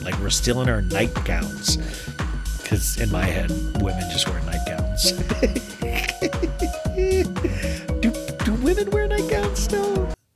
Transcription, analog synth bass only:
0.39 G#1
0.78 G#1
1.04 G#1
1.30 G#1
1.68 C#2
2.46 G#1
2.97 G#1
3.37 G#1
3.75 D#2
4.52 A#1
4.92 D#1
5.18 D#1
5.44 A#1
5.82 D#2
6.59 A#1
6.85 A#1
7.11 D#2
7.37 F#2
7.63 C#2
7.89 C#2
8.66 G#1
9.06 G#1
9.32 G#1
9.58 G#1
9.96 C#2

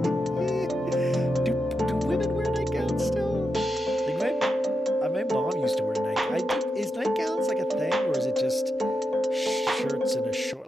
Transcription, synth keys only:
0.02 C3 F3 A3 D4
0.35 C3 F3 A3 F4
1.12 C3 F3 A3 D4
1.78 C3 F3 A3 D4
2.10 C3 F3 A3 D4
2.87 C3 F3 A3 D4
3.31 C3 F3 A3 D4

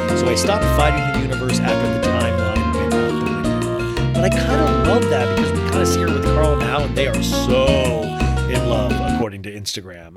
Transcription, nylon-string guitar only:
0.08 C3 D#3 A3 C4 F4
0.25 D#3 A3 C4 F4
0.61 D#3 A3 C4 F4
0.79 muted nylon-string guitar stroke
1.14 D#3 A3 C4 F4
1.49 F3 A#3 C#4 F4 C5
1.67 A#3 C#4 F4
2.02 A#3 C#4 F4 C5
2.20 muted nylon-string guitar stroke
2.55 A#3 C#4 F4 C5
2.91 D#3 A#3 D#4 F4
3.09 A#3 D#4
3.43 A#3 D#4 F4
3.62 muted nylon-string guitar stroke
3.97 D#3 A#3 D#4 F4
4.32 C3 E3 A#3 C4 E4
4.50 E3 A#3 C4 E4
4.84 E3 A#3 C4 E4
5.02 muted nylon-string guitar stroke
5.37 E3 A#3 C4 E4
5.72 C3 D#3 A3 C4 F4
5.89 D#3 A3 C4 F4
6.25 D#3 A3 C4 F4
6.42 muted nylon-string guitar stroke
6.77 D#3 A3 C4 F4
7.13 F3 A#3 C#4 F4
7.31 A#3 C#4 F4
7.67 A#3 C#4 F4
7.84 muted nylon-string guitar stroke
8.19 D#3 A#3 D#4 F#4
8.54 C3 D#3 A#3 C4 F#4
8.71 D#3 A#3 C4 F#4
9.07 D#3 A#3 C4 F#4

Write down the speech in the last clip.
So I stopped fighting the universe after the timeline went out the window. But I kind of love that because we kind of see her with Carl now and they are so in love according to Instagram.